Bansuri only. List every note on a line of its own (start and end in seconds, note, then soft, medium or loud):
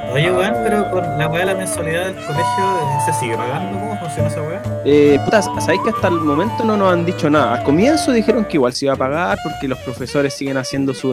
0.04 0.51 E5 loud
0.49 0.96 F5 loud
0.96 1.45 F5 loud
1.43 1.67 E5 loud
1.66 2.12 D5 medium
2.35 2.82 B5 loud
2.81 3.27 A5 loud
3.27 3.54 A5 medium
3.52 3.73 F5 medium
3.74 4.21 F5 medium
4.20 4.88 D5 medium
5.11 5.24 E5 medium
5.22 5.34 F5 medium
5.33 5.46 A5 medium
5.45 5.58 B5 medium
5.57 5.68 A5 loud
5.68 5.82 B5 loud
5.80 5.90 D6 loud
5.91 6.01 D6 loud
6.02 6.15 B5 loud
6.14 6.25 D6 loud
6.25 6.38 D6 medium
6.36 6.50 B5 loud
6.48 6.71 A5 loud
6.70 6.83 F5 medium
6.82 6.94 E5 medium
6.92 7.03 D5 medium
7.39 7.62 F5 loud
7.61 7.83 E5 loud
7.82 8.06 F5 loud
8.04 8.26 E5 loud
8.27 8.48 D5 medium